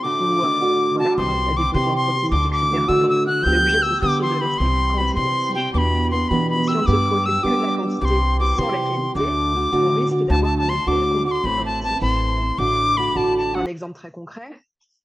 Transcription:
0.03 steel-string acoustic guitar D2 A2 D3 A3 D4 F#4, tin whistle D6
0.42 steel-string acoustic guitar D3 A3 D4 F#4
0.61 steel-string acoustic guitar D2 A2 D3 A3 D4 F#4
0.99 steel-string acoustic guitar D3 A3 D4 F#4, tin whistle A5
1.17 upright bass C2, steel-string acoustic guitar C3 E3 G3 C4 G4, tin whistle C6
1.56 steel-string acoustic guitar E3 G3 C4 G4, tin whistle D6
1.74 upright bass C3, steel-string acoustic guitar C3 E3 G3 C4 G4, tin whistle C6
1.96 tin whistle C6
2.14 steel-string acoustic guitar G3 C4 G4
2.31 steel-string acoustic guitar D2 A2 D3 A3 D4 F#4, upright bass D2, tin whistle D6
2.53 tin whistle D6
2.70 steel-string acoustic guitar D3 A3 D4 F#4
2.88 steel-string acoustic guitar D2 A2 D3 A3 D4 F#4, upright bass D3, tin whistle E6
3.09 tin whistle E6
3.27 steel-string acoustic guitar D3 A3 D4 F#4, tin whistle F#6
3.43 upright bass D2, steel-string acoustic guitar D3 G3 B3 G4, tin whistle G6
3.82 steel-string acoustic guitar D3 G3 B3 G4, tin whistle E6
4.02 upright bass D3, steel-string acoustic guitar D3 G3 B3 G4, tin whistle D6
4.22 tin whistle C6
4.41 steel-string acoustic guitar G3 B3 G4, tin whistle B5
4.58 upright bass C2, steel-string acoustic guitar C3 E3 G3 C4 G4, tin whistle C6
4.98 steel-string acoustic guitar E3 G3 C4 G4, tin whistle B5
5.15 upright bass C3, steel-string acoustic guitar C3 E3 G3 C4 G4, tin whistle C6
5.55 steel-string acoustic guitar G3 C4 G4, tin whistle G5
5.74 steel-string acoustic guitar E2 B2 E3 B3 D4 G4, upright bass E2, tin whistle D6
5.78 tin whistle B5
6.11 steel-string acoustic guitar E3 B3 D4 G4, tin whistle C6
6.29 steel-string acoustic guitar E2 B2 E3 B3 D4 G4, upright bass E3, tin whistle B5
6.50 tin whistle B5
6.68 steel-string acoustic guitar E3 B3 D4 G4, tin whistle E6
6.86 upright bass G2, steel-string acoustic guitar G3 B3 D4 G4, tin whistle D6
7.25 steel-string acoustic guitar G3 B3 D4 G4, tin whistle E6
7.43 upright bass G3, steel-string acoustic guitar G3 B3 D4 G4, tin whistle D6
7.82 steel-string acoustic guitar B3 D4 G4
8.00 upright bass C2, steel-string acoustic guitar C3 E3 G3 C4 G4, tin whistle D6
8.05 tin whistle C6
8.39 steel-string acoustic guitar E3 G3 C4 G4, tin whistle D6
8.57 upright bass C3, steel-string acoustic guitar C3 E3 G3 C4 G4, tin whistle C6
8.97 steel-string acoustic guitar G3 C4 G4
9.14 steel-string acoustic guitar D2 A2 D3 A3 D4 F#4, upright bass D2, tin whistle D6
9.54 steel-string acoustic guitar D3 A3 D4 F#4
9.72 steel-string acoustic guitar D2 A2 D3 A3 D4 F#4, upright bass D3
10.11 steel-string acoustic guitar D3 A3 D4 F#4
10.29 steel-string acoustic guitar D2 A2 D3 A3 D4 F#4, upright bass D2, tin whistle A5
10.44 tin whistle A5
10.58 tin whistle A5
10.68 steel-string acoustic guitar D3 A3 D4 F#4, tin whistle C6
10.87 upright bass D2, steel-string acoustic guitar D2 A2 D3 A3 D4 F#4, tin whistle D6
11.25 steel-string acoustic guitar D3 A3 D4 F#4, tin whistle D6
11.31 tin whistle C6
11.44 upright bass A1, steel-string acoustic guitar A2 E3 A3 C4 E4, tin whistle B5
11.66 tin whistle A5
11.83 steel-string acoustic guitar E3 A3 C4 E4, tin whistle A5
12.01 upright bass A1, steel-string acoustic guitar A2 E3 A3 C4 E4, tin whistle C6
12.40 steel-string acoustic guitar A3 C4 E4
12.58 upright bass A1, steel-string acoustic guitar A2 D3 A3 D4 F#4, tin whistle D6
12.97 steel-string acoustic guitar D3 A3 D4 F#4, tin whistle B5
13.15 upright bass A1, steel-string acoustic guitar A2 D3 A3 D4 F#4, tin whistle A5
13.38 tin whistle A5
13.54 steel-string acoustic guitar A3 D4 F#4, tin whistle F#5

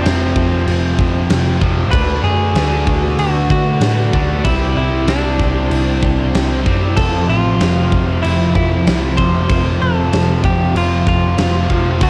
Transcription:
Already playing: distorted electric guitar F2 C3 F3, string machine F3 C5 E5 A5
0.02 picked electric bass F1, distorted electric guitar F2 C3, clean electric guitar C4, snare, crash
0.06 distorted electric guitar F3
0.35 picked electric bass F1, distorted electric guitar C3 F3, kick
0.67 picked electric bass F1, crash
0.97 picked electric bass F1, distorted electric guitar C3 F3, kick
1.29 picked electric bass F1, distorted electric guitar F2 C3 F3, snare, crash
1.61 picked electric bass F1, distorted electric guitar F2 C3 F3, kick
1.91 picked electric bass D2, distorted electric guitar D3 A3 D4, string machine F#4 B4 D5 F#5, clean electric guitar B4, kick, crash
2.23 picked electric bass F#2, distorted electric guitar A3 D4, clean electric guitar G#4
2.54 picked electric bass D2, distorted electric guitar D3 A3, snare, crash
2.59 distorted electric guitar D4
2.87 picked electric bass D2, distorted electric guitar A3 D4, kick
3.18 picked electric bass D2, clean electric guitar F#4, crash
3.50 picked electric bass D3, distorted electric guitar A3 D4, clean electric guitar F#4, kick
3.80 picked electric bass A2, distorted electric guitar D3 A3, snare, crash
3.85 distorted electric guitar D4
4.13 picked electric bass D2, distorted electric guitar D3 A3 D4, kick
4.44 picked electric bass C2, distorted electric guitar C3 G3 C4, clean electric guitar E4, string machine E4 C5 G5, kick, crash
4.49 distorted electric guitar C4
4.75 picked electric bass C2, distorted electric guitar C4, clean electric guitar E4
4.82 distorted electric guitar G3
5.06 picked electric bass C2, clean electric guitar D4, snare, crash
5.11 distorted electric guitar C3 G3 C4
5.39 picked electric bass C2, distorted electric guitar C4, kick, snare
5.44 distorted electric guitar G3
5.71 picked electric bass C2, crash
6.02 picked electric bass C2, distorted electric guitar C4, kick
6.07 distorted electric guitar G3
6.34 picked electric bass C2, distorted electric guitar C3 G3, snare, crash
6.39 distorted electric guitar C4
6.65 picked electric bass F#2, distorted electric guitar C3 G3 C4, kick
6.97 picked electric bass F1, distorted electric guitar F2 C3 F3, string machine F3 C5 E5 A5, overdriven electric guitar A3 C4, clean electric guitar A4, kick, crash
7.01 overdriven electric guitar F4
7.29 picked electric bass A1, distorted electric guitar C3 F3, clean electric guitar F4
7.59 picked electric bass F1, distorted electric guitar F2 C3 F3, snare, crash
7.92 picked electric bass F1, distorted electric guitar C3 F3, kick
8.23 picked electric bass F1, clean electric guitar E4, crash
8.55 picked electric bass F2, distorted electric guitar C3 F3, clean electric guitar E4, kick
8.86 picked electric bass C2, distorted electric guitar F2 C3 F3, snare, crash
9.17 picked electric bass F1, distorted electric guitar F2 C3 F3, clean electric guitar C5, kick
9.49 picked electric bass F1, distorted electric guitar F2 C3 F3, kick, crash
9.54 distorted electric guitar F3
9.82 picked electric bass F1, distorted electric guitar C3 F3, clean electric guitar A4
10.12 picked electric bass F1, distorted electric guitar F2 C3, snare, crash
10.16 distorted electric guitar F3
10.44 picked electric bass F1, distorted electric guitar C3 F3, clean electric guitar G4, kick
10.75 picked electric bass F1, clean electric guitar F4, crash
11.06 picked electric bass F1, distorted electric guitar F3, clean electric guitar F4, kick
11.10 distorted electric guitar C3
11.37 picked electric bass F1, distorted electric guitar F2 C3 F3, snare, crash
11.69 picked electric bass F1, distorted electric guitar F2 C3 F3, kick
12.00 picked electric bass D2, distorted electric guitar D3 A3 D4, string machine F#4 B4 D5, clean electric guitar F#4, overdriven electric guitar F#4, kick, crash

